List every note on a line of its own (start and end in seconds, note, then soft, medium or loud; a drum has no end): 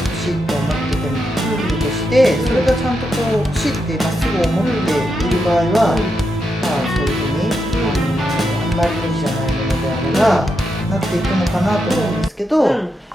0.06 0.43 A1 medium
0.06 0.26 A2 medium
0.06 0.27 E3 medium
0.06 0.27 A3 medium
0.06 3.10 E4 medium
0.06 2.67 C5 medium
0.06 2.67 A5 medium
0.06 kick loud
0.06 open hi-hat soft
0.28 0.48 A2 medium
0.28 0.48 E3 medium
0.49 0.87 A1 medium
0.49 0.70 A2 medium
0.49 0.70 E3 medium
0.49 0.69 A3 medium
0.49 snare loud
0.49 open hi-hat soft
0.70 0.92 A2 medium
0.70 0.93 E3 medium
0.70 0.93 A3 medium
0.70 1.19 C4 medium
0.70 kick medium
0.92 1.12 A1 medium
0.92 1.13 A2 medium
0.92 1.13 E3 medium
0.92 kick loud
0.92 open hi-hat soft
1.15 1.34 A1 medium
1.15 1.35 A2 medium
1.15 1.36 E3 medium
1.15 1.36 A3 medium
1.15 1.38 B3 medium
1.36 1.75 A1 medium
1.36 1.57 A2 medium
1.36 1.57 E3 medium
1.36 1.58 D4 medium
1.36 snare medium
1.36 open hi-hat soft
1.58 1.78 A2 medium
1.58 1.79 E3 medium
1.58 2.87 E4 medium
1.70 kick medium
1.80 2.18 A1 medium
1.80 2.01 A2 medium
1.80 2.01 E3 medium
1.80 2.01 A3 medium
1.80 kick medium
1.80 open hi-hat soft
2.02 2.22 A2 medium
2.02 2.22 E3 medium
2.25 2.62 D2 medium
2.25 2.45 A2 medium
2.25 2.45 E3 medium
2.25 snare loud
2.25 open hi-hat soft
2.46 2.67 A2 medium
2.46 2.67 E3 medium
2.46 2.68 A3 medium
2.46 kick medium
2.67 2.87 E1 medium
2.67 2.88 E2 medium
2.67 2.89 B2 medium
2.67 2.89 E3 medium
2.67 3.12 B4 medium
2.67 3.12 B5 medium
2.67 kick medium
2.67 open hi-hat soft
2.89 3.09 E1 medium
2.89 3.10 E2 medium
2.89 3.11 B2 medium
2.89 3.11 E3 loud
3.12 3.50 G1 medium
3.12 3.33 G2 medium
3.12 3.33 D3 medium
3.12 3.33 G3 medium
3.12 3.56 D4 medium
3.12 3.56 G4 medium
3.12 3.56 G5 medium
3.12 snare loud
3.12 open hi-hat soft
3.34 3.54 G2 medium
3.34 3.55 D3 medium
3.45 kick medium
3.55 3.94 A1 medium
3.55 3.77 A2 medium
3.55 3.77 E3 medium
3.55 3.77 A3 medium
3.55 6.60 E4 medium
3.55 6.60 C5 medium
3.55 6.60 A5 medium
3.55 kick medium
3.55 open hi-hat soft
3.78 3.98 A2 medium
3.78 3.98 E3 medium
4.00 4.38 A1 medium
4.00 4.20 A2 medium
4.00 4.21 E3 medium
4.00 4.07 A3 medium
4.00 snare loud
4.00 open hi-hat soft
4.21 4.42 A2 medium
4.21 4.43 E3 medium
4.21 4.43 A3 medium
4.21 4.88 C4 medium
4.21 kick medium
4.44 4.63 A1 medium
4.44 4.64 A2 medium
4.44 4.64 E3 medium
4.44 kick loud
4.44 open hi-hat soft
4.65 4.85 A1 medium
4.65 4.85 A2 medium
4.65 4.86 E3 medium
4.65 4.87 A3 medium
4.87 5.26 A1 medium
4.87 5.07 A2 medium
4.87 5.08 E3 medium
4.87 5.11 D4 medium
4.87 snare loud
4.87 open hi-hat soft
5.09 5.29 A2 medium
5.09 5.29 E3 medium
5.09 6.38 E4 medium
5.20 kick medium
5.31 5.69 A1 medium
5.31 5.52 A2 medium
5.31 5.52 E3 medium
5.31 5.53 A3 medium
5.31 kick medium
5.31 open hi-hat soft
5.53 5.73 A2 medium
5.53 5.73 E3 medium
5.75 6.13 A1 medium
5.75 5.95 A2 medium
5.75 5.96 E3 medium
5.75 snare loud
5.75 open hi-hat soft
5.96 6.18 A2 medium
5.96 6.18 E3 medium
5.96 6.18 A3 medium
5.96 kick medium
6.19 6.38 A1 medium
6.19 6.39 A2 medium
6.19 6.40 E3 medium
6.19 kick loud
6.19 open hi-hat soft
6.40 6.61 A1 medium
6.40 6.62 A2 medium
6.40 6.62 E3 medium
6.40 6.62 A3 medium
6.62 7.01 B1 medium
6.62 6.84 B2 medium
6.62 6.84 F#3 medium
6.62 6.84 B3 medium
6.62 7.07 F#4 medium
6.62 7.07 B4 medium
6.62 7.07 B5 medium
6.62 snare loud
6.62 open hi-hat medium
6.85 7.05 B2 medium
6.85 7.05 F#3 medium
6.85 7.06 F#4 medium
6.96 kick medium
7.07 7.44 A1 medium
7.07 7.28 A2 medium
7.07 7.28 E3 medium
7.07 7.29 A3 medium
7.07 7.51 E4 medium
7.07 10.13 E4 medium
7.07 9.69 C5 medium
7.07 9.69 A5 medium
7.07 kick medium
7.07 open hi-hat soft
7.29 7.49 A2 medium
7.29 7.49 E3 medium
7.51 7.89 A1 medium
7.51 7.71 A2 medium
7.51 7.71 E3 medium
7.51 7.93 E4 medium
7.51 snare loud
7.51 open hi-hat medium
7.73 7.94 A2 medium
7.73 7.94 E3 medium
7.73 7.95 A3 medium
7.73 kick medium
7.95 8.14 A1 medium
7.95 8.15 A2 medium
7.95 8.15 E3 medium
7.95 8.16 C4 medium
7.95 kick loud
7.95 open hi-hat soft
8.16 8.36 A1 medium
8.16 8.37 A2 medium
8.16 8.38 E3 medium
8.16 8.38 A3 medium
8.16 8.41 D4 medium
8.28 snare soft
8.39 8.77 A1 medium
8.39 8.59 A2 medium
8.39 8.59 E3 medium
8.39 8.84 E4 medium
8.39 snare loud
8.39 open hi-hat soft
8.62 8.81 A2 medium
8.62 8.81 E3 medium
8.72 kick medium
8.83 9.21 A1 medium
8.83 9.04 A2 medium
8.83 9.04 E3 medium
8.83 9.04 A3 medium
8.83 10.12 E4 medium
8.83 kick medium
8.83 open hi-hat soft
9.05 9.25 A2 medium
9.05 9.25 E3 medium
9.26 9.73 A1 medium
9.26 9.47 A2 medium
9.26 9.47 E3 medium
9.26 snare loud
9.26 open hi-hat medium
9.48 9.69 A2 medium
9.48 9.70 E3 medium
9.48 9.70 A3 medium
9.48 kick medium
9.70 9.90 E1 medium
9.70 9.91 E2 medium
9.70 9.92 B2 medium
9.70 9.92 E3 medium
9.70 10.15 B4 medium
9.70 10.16 B5 medium
9.70 kick medium
9.70 open hi-hat soft
9.92 10.12 E1 medium
9.92 10.13 E2 medium
9.92 10.14 B2 medium
9.92 10.14 E3 medium
10.14 10.53 G1 medium
10.14 10.35 G2 medium
10.14 10.35 D3 medium
10.14 10.36 G3 medium
10.14 10.59 D4 medium
10.14 10.59 G4 medium
10.14 10.59 G5 medium
10.14 snare loud
10.14 open hi-hat soft
10.37 10.57 G2 medium
10.37 10.57 D3 medium
10.48 kick medium
10.58 10.96 A1 medium
10.58 10.79 A2 medium
10.58 10.79 E3 medium
10.58 10.80 A3 medium
10.58 12.28 E4 medium
10.58 12.28 C5 medium
10.58 12.28 A5 medium
10.58 kick medium
10.58 open hi-hat soft
10.80 11.00 A2 medium
10.80 11.00 E3 medium
11.02 11.40 A1 medium
11.02 11.22 A2 medium
11.02 11.23 E3 medium
11.02 11.24 A3 medium
11.02 snare loud
11.02 open hi-hat soft
11.24 11.44 A2 medium
11.24 11.45 E3 medium
11.24 11.46 A3 medium
11.24 11.46 C4 medium
11.24 kick medium
11.46 11.65 A1 medium
11.46 11.66 A2 medium
11.46 11.66 E3 medium
11.46 12.28 A3 medium
11.46 kick loud
11.46 open hi-hat soft
11.68 11.88 A1 medium
11.68 11.89 A2 medium
11.68 11.89 E3 medium
11.68 11.89 A3 medium
11.90 12.28 A1 medium
11.90 12.10 A2 medium
11.90 12.10 E3 medium
11.90 snare loud
11.90 open hi-hat soft
12.12 12.28 A2 medium
12.12 12.28 E3 medium
12.24 kick medium